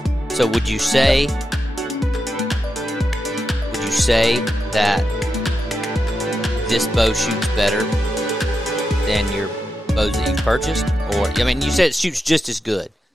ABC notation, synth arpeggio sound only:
X:1
M:4/4
L:1/16
Q:1/4=122
K:D
V:1 name="Synth arpeggio sound"
D z F C z A z A, z d A z D z F C | z A z A, z d A z2 A z A, z d A z | z A z A, z d A z2 A z A, z d A z | z A z A, z A z A, z A z A, z A z A, |
z A z A z A z A z A z A z4 | [Dd] z [Ff] [Cc] z [Aa] z [A,A] z [dd'] [Aa] z [Dd] z [Ff] [Cc] |]